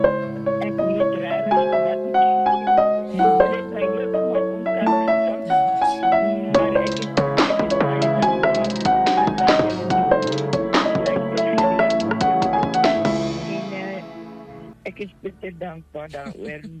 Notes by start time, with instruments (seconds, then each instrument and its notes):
Already playing: synth keys C#3 G#3 E4
0.04 grand piano C5
0.46 grand piano C#5
0.78 grand piano D#5
1.00 grand piano C#5
1.30 grand piano E5
1.46 synth keys G#3
1.51 synth keys F#4, grand piano G#5
1.56 synth keys C5
1.72 grand piano E5
2.14 grand piano F#5
2.46 grand piano G#5
2.67 grand piano F#5
2.77 grand piano D#5
3.13 synth keys F#3
3.19 synth keys E4, grand piano F#5
3.24 synth keys A4
3.40 grand piano C5
3.82 grand piano C#5
4.14 grand piano D#5
4.35 grand piano C#5
4.66 grand piano E5
4.81 synth keys A3
4.86 synth keys E4, grand piano A5
4.92 synth keys C#5
5.08 grand piano E5
5.50 grand piano F#5
5.82 grand piano G#5
6.03 grand piano F#5
6.12 grand piano E5
6.49 synth keys C#3
6.54 808-style bass C#2, ambient pad C#3 E3 G#3 E4, synth keys G#3, grand piano C#5, kick, closed hi-hat
6.60 synth keys E4
6.75 grand piano C5
6.87 closed hi-hat
6.92 closed hi-hat
6.97 closed hi-hat
7.02 closed hi-hat
7.17 808-style bass C#3, grand piano C#5, kick, closed hi-hat
7.38 snare, clap, closed hi-hat
7.49 grand piano D#5
7.59 808-style bass C#2, kick
7.70 grand piano C#5, closed hi-hat
7.80 808-style bass C#3
8.01 grand piano E5, closed hi-hat
8.17 synth keys G#3
8.22 808-style bass G#1, ambient pad C3 F#3 D#4, synth keys F#4, grand piano G#5, closed hi-hat
8.28 synth keys C5
8.43 grand piano E5, cross-stick
8.55 808-style bass C2, closed hi-hat
8.64 closed hi-hat
8.70 808-style bass G#1, closed hi-hat
8.76 closed hi-hat
8.81 closed hi-hat
8.85 808-style bass G#1, grand piano F#5, kick, closed hi-hat
9.06 snare, closed hi-hat
9.17 grand piano G#5
9.27 808-style bass G#1, kick
9.38 grand piano F#5, closed hi-hat
9.48 grand piano D#5, snare, clap
9.59 808-style bass G#2, kick
9.70 open hi-hat
9.85 synth keys F#3
9.90 808-style bass F#1, ambient pad C#3 A3 E4, synth keys E4, grand piano F#5, kick, closed hi-hat
9.95 synth keys A4
10.11 grand piano C5
10.22 808-style bass C#3, closed hi-hat
10.27 closed hi-hat
10.32 closed hi-hat
10.38 closed hi-hat
10.53 808-style bass F#1, grand piano C#5, kick, closed hi-hat
10.74 snare, clap, closed hi-hat
10.85 grand piano D#5
10.95 808-style bass F#1, kick
11.06 grand piano C#5, closed hi-hat
11.16 808-style bass F#1
11.37 grand piano E5, closed hi-hat
11.53 synth keys A3
11.58 808-style bass A1, ambient pad C#3 E3 A3, synth keys E4, grand piano A5, closed hi-hat
11.63 synth keys C#5
11.79 grand piano E5, cross-stick
11.90 closed hi-hat
12.00 808-style bass A2, closed hi-hat
12.11 cross-stick
12.21 808-style bass A1, grand piano F#5, kick, closed hi-hat
12.42 808-style bass G#1, kick, closed hi-hat
12.53 grand piano G#5
12.63 808-style bass A1, kick
12.74 grand piano F#5, closed hi-hat
12.83 grand piano E5, snare
12.95 808-style bass A2
13.05 808-style bass C#2, synth keys C#3 G#3 E4, ambient pad C#3 E3 G#3 E4, grand piano E5, kick, crash